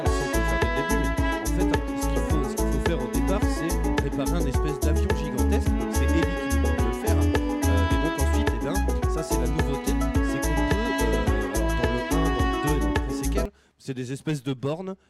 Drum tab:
CC |x---------------|----------------|----------------|----------------|
SH |xxxxxxxxxxxxxxxx|xxxxxxxxxxxxxxxx|xxxxxxxxxxxxxxxx|xxxxxxxxxxxxxxxx|
SD |----r-------r---|----r-------r---|----r-------r---|----r-------r---|
BD |o---o---o---o---|o---o---o---o---|o---o---o---o---|o---o---o---o---|

CC |----------------|----------------|
SH |xxxxxxxxxxxxxxxx|xxxxxxxxxxxxxxxx|
SD |----r-------r---|----r-------r---|
BD |o---o---o---o---|o---o---o---o---|